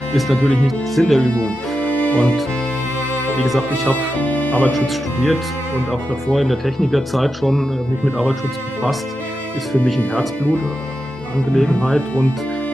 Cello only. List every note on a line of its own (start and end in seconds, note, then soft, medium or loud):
0.00 0.51 C4 loud
0.49 0.72 B3 medium
0.71 1.64 A3 medium
1.63 2.46 D4 loud
2.46 3.73 C4 loud
3.72 4.17 E4 loud
4.15 5.07 D4 loud
5.05 6.00 C4 medium
5.99 6.93 B3 medium
7.87 9.22 C4 medium
9.21 9.66 E4 medium
9.65 10.57 D4 medium
10.55 11.21 C4 medium
11.23 11.43 B3 medium
11.43 12.39 A3 medium
12.38 12.73 D4 medium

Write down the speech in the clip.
Ist natürlich nicht Sinn der Übung. Und wie gesagt, ich habe Arbeitsschutz studiert und auch davor in der Technikerzeit schon äh, mich mit Arbeitsschutz befasst, ist für mich ein Herzblut, äh, eine Angelegenheit. Mhm. Und